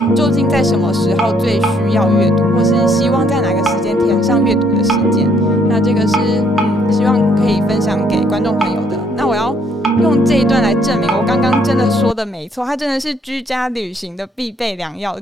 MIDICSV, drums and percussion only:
0, 0, Header, 1, 2, 480
1, 0, Start_track
1, 0, Tempo, 618557
1, 67, Time_signature, 4, 2, 24, 8
1, 9395, End_track
2, 0, Start_track
2, 0, Title_t, "Drums"
2, 925, Note_on_c, 9, 77, 64
2, 1002, Note_off_c, 9, 77, 0
2, 1269, Note_on_c, 9, 77, 49
2, 1347, Note_off_c, 9, 77, 0
2, 2841, Note_on_c, 9, 77, 68
2, 2919, Note_off_c, 9, 77, 0
2, 3801, Note_on_c, 9, 77, 69
2, 3879, Note_off_c, 9, 77, 0
2, 4763, Note_on_c, 9, 77, 66
2, 4841, Note_off_c, 9, 77, 0
2, 5107, Note_on_c, 9, 77, 54
2, 5185, Note_off_c, 9, 77, 0
2, 6683, Note_on_c, 9, 77, 77
2, 6761, Note_off_c, 9, 77, 0
2, 7643, Note_on_c, 9, 77, 75
2, 7721, Note_off_c, 9, 77, 0
2, 8604, Note_on_c, 9, 77, 77
2, 8681, Note_off_c, 9, 77, 0
2, 8946, Note_on_c, 9, 77, 60
2, 9024, Note_off_c, 9, 77, 0
2, 9395, End_track
0, 0, End_of_file